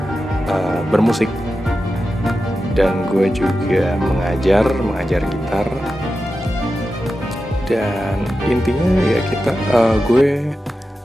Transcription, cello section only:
0, 0, Header, 1, 2, 480
1, 0, Start_track
1, 0, Tempo, 392670
1, 93, Time_signature, 6, 3, 24, 8
1, 4413, Tempo, 401070
1, 7773, Tempo, 393959
1, 12394, End_track
2, 0, Start_track
2, 0, Title_t, "Cello section"
2, 0, Program_c, 0, 48
2, 96, Note_on_c, 0, 51, 64
2, 732, Note_off_c, 0, 51, 0
2, 825, Note_on_c, 0, 51, 61
2, 1451, Note_off_c, 0, 51, 0
2, 1545, Note_on_c, 0, 46, 74
2, 2172, Note_off_c, 0, 46, 0
2, 2251, Note_on_c, 0, 46, 67
2, 2887, Note_off_c, 0, 46, 0
2, 2973, Note_on_c, 0, 43, 74
2, 3607, Note_off_c, 0, 43, 0
2, 3693, Note_on_c, 0, 43, 68
2, 4329, Note_off_c, 0, 43, 0
2, 4409, Note_on_c, 0, 48, 74
2, 5038, Note_off_c, 0, 48, 0
2, 5117, Note_on_c, 0, 48, 54
2, 5757, Note_off_c, 0, 48, 0
2, 5844, Note_on_c, 0, 51, 60
2, 6485, Note_off_c, 0, 51, 0
2, 6563, Note_on_c, 0, 51, 51
2, 7207, Note_off_c, 0, 51, 0
2, 7286, Note_on_c, 0, 46, 65
2, 7382, Note_off_c, 0, 46, 0
2, 7773, Note_on_c, 0, 46, 49
2, 7869, Note_off_c, 0, 46, 0
2, 8013, Note_on_c, 0, 46, 57
2, 8110, Note_off_c, 0, 46, 0
2, 8249, Note_on_c, 0, 46, 44
2, 8346, Note_off_c, 0, 46, 0
2, 8492, Note_on_c, 0, 46, 46
2, 8590, Note_off_c, 0, 46, 0
2, 8738, Note_on_c, 0, 44, 67
2, 8834, Note_off_c, 0, 44, 0
2, 9213, Note_on_c, 0, 44, 50
2, 9311, Note_off_c, 0, 44, 0
2, 9456, Note_on_c, 0, 44, 64
2, 9553, Note_off_c, 0, 44, 0
2, 9696, Note_on_c, 0, 44, 49
2, 9793, Note_off_c, 0, 44, 0
2, 9938, Note_on_c, 0, 44, 49
2, 10034, Note_off_c, 0, 44, 0
2, 10184, Note_on_c, 0, 43, 69
2, 10278, Note_off_c, 0, 43, 0
2, 10660, Note_on_c, 0, 43, 50
2, 10756, Note_off_c, 0, 43, 0
2, 10899, Note_on_c, 0, 43, 67
2, 10994, Note_off_c, 0, 43, 0
2, 11142, Note_on_c, 0, 43, 49
2, 11236, Note_off_c, 0, 43, 0
2, 11389, Note_on_c, 0, 43, 52
2, 11482, Note_off_c, 0, 43, 0
2, 11623, Note_on_c, 0, 44, 78
2, 11717, Note_off_c, 0, 44, 0
2, 12100, Note_on_c, 0, 44, 58
2, 12194, Note_off_c, 0, 44, 0
2, 12334, Note_on_c, 0, 44, 72
2, 12394, Note_off_c, 0, 44, 0
2, 12394, End_track
0, 0, End_of_file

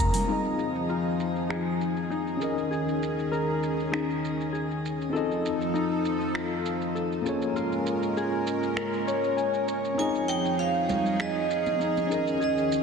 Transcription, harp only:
0, 0, Header, 1, 2, 480
1, 0, Start_track
1, 0, Key_signature, -4, "minor"
1, 0, Tempo, 606061
1, 227, Time_signature, 4, 2, 24, 8
1, 10157, End_track
2, 0, Start_track
2, 0, Title_t, "Harp"
2, 0, Program_c, 0, 46
2, 0, Note_on_c, 0, 65, 109
2, 0, Note_on_c, 0, 68, 78
2, 0, Note_on_c, 0, 70, 86
2, 0, Note_on_c, 0, 82, 79
2, 219, Note_on_c, 0, 63, 84
2, 301, Note_off_c, 0, 65, 0
2, 586, Note_off_c, 0, 68, 0
2, 706, Note_on_c, 0, 65, 65
2, 942, Note_off_c, 0, 70, 0
2, 1090, Note_off_c, 0, 82, 0
2, 1183, Note_on_c, 0, 68, 73
2, 1661, Note_off_c, 0, 63, 0
2, 1664, Note_on_c, 0, 63, 79
2, 2141, Note_off_c, 0, 68, 0
2, 2144, Note_on_c, 0, 68, 68
2, 2625, Note_on_c, 0, 70, 65
2, 2704, Note_off_c, 0, 65, 0
2, 3099, Note_off_c, 0, 63, 0
2, 3102, Note_on_c, 0, 63, 86
2, 3580, Note_off_c, 0, 68, 0
2, 3583, Note_on_c, 0, 68, 59
2, 4060, Note_on_c, 0, 69, 72
2, 4108, Note_off_c, 0, 68, 0
2, 4108, Note_off_c, 0, 70, 0
2, 4539, Note_off_c, 0, 63, 0
2, 4542, Note_on_c, 0, 63, 88
2, 5022, Note_on_c, 0, 65, 68
2, 5501, Note_off_c, 0, 69, 0
2, 5504, Note_on_c, 0, 69, 59
2, 5982, Note_off_c, 0, 65, 0
2, 5986, Note_on_c, 0, 65, 88
2, 6469, Note_on_c, 0, 68, 69
2, 6517, Note_off_c, 0, 69, 0
2, 6684, Note_off_c, 0, 63, 0
2, 6944, Note_on_c, 0, 70, 74
2, 7183, Note_on_c, 0, 73, 83
2, 7417, Note_on_c, 0, 80, 60
2, 7658, Note_off_c, 0, 73, 0
2, 7661, Note_on_c, 0, 73, 62
2, 7901, Note_on_c, 0, 63, 87
2, 7984, Note_off_c, 0, 65, 0
2, 8270, Note_off_c, 0, 68, 0
2, 8383, Note_on_c, 0, 65, 67
2, 8605, Note_off_c, 0, 80, 0
2, 8624, Note_off_c, 0, 70, 0
2, 8866, Note_on_c, 0, 68, 70
2, 9175, Note_off_c, 0, 73, 0
2, 9337, Note_off_c, 0, 63, 0
2, 9340, Note_on_c, 0, 63, 83
2, 9817, Note_off_c, 0, 68, 0
2, 9820, Note_on_c, 0, 68, 74
2, 10157, Note_off_c, 0, 63, 0
2, 10157, Note_off_c, 0, 65, 0
2, 10157, Note_off_c, 0, 68, 0
2, 10157, End_track
0, 0, End_of_file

